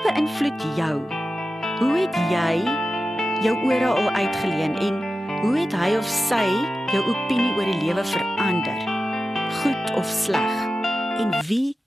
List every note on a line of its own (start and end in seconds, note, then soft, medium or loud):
0.00 0.38 A3 medium
0.00 0.33 A4 medium
0.00 0.34 C5 medium
0.09 2.12 A2 medium
0.35 1.10 G4 soft
0.60 1.62 A3 medium
1.11 2.11 E3 medium
1.11 2.15 G4 soft
1.38 1.62 E4 soft
1.63 2.12 A3 medium
1.63 2.13 E4 medium
1.89 2.12 C4 soft
2.14 3.17 A2 medium
2.14 2.66 F3 soft
2.14 2.41 D4 soft
2.14 2.92 F4 loud
2.41 4.24 D4 soft
2.67 4.23 F3 medium
2.67 3.18 A4 loud
2.93 3.44 F4 soft
3.18 3.70 A2 medium
3.18 3.96 A4 loud
3.45 3.69 F4 soft
3.70 3.96 A#2 medium
3.70 4.23 F4 medium
3.96 4.22 A2 medium
3.96 6.37 G4 medium
4.23 6.37 G2 medium
4.23 4.74 G3 soft
4.23 5.83 A#3 soft
4.23 4.49 D4 soft
4.50 5.01 D4 soft
4.75 5.82 G3 medium
5.02 5.28 D4 soft
5.29 6.34 D3 medium
5.29 5.55 D4 soft
5.57 6.11 D4 soft
5.84 6.34 G3 medium
5.84 6.37 A#3 medium
6.12 6.63 D4 soft
6.37 7.39 C3 medium
6.37 6.88 A#4 loud
6.63 7.63 E4 soft
6.88 7.87 G3 medium
6.88 7.37 C5 loud
7.14 8.35 D4 medium
7.38 8.37 G2 medium
7.38 8.13 C5 medium
7.64 8.35 E4 soft
7.88 8.35 G3 medium
8.13 8.37 A#4 loud
8.37 10.32 A2 medium
8.37 8.87 A4 medium
8.63 9.60 E4 medium
8.87 9.84 A3 medium
8.87 9.34 G4 medium
9.13 10.33 C4 medium
9.36 10.32 E3 medium
9.36 10.35 G4 medium
9.61 9.73 D4 soft
9.73 10.34 E4 soft
9.85 10.35 A3 medium
10.34 11.34 A3 medium
10.34 10.83 C4 medium
10.34 10.59 F4 medium
10.34 11.34 A4 loud
10.61 11.10 F4 soft
10.84 11.41 C4 medium
10.84 11.32 F5 loud
11.11 11.41 F4 medium
11.33 11.41 A3 medium
11.33 11.41 F5 loud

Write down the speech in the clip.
beïnvloed jou? Hoe het jy jou ore al uitgeleen en hoe het hy of sy jou opinie oor die lewe verander? Goed of sleg? En wie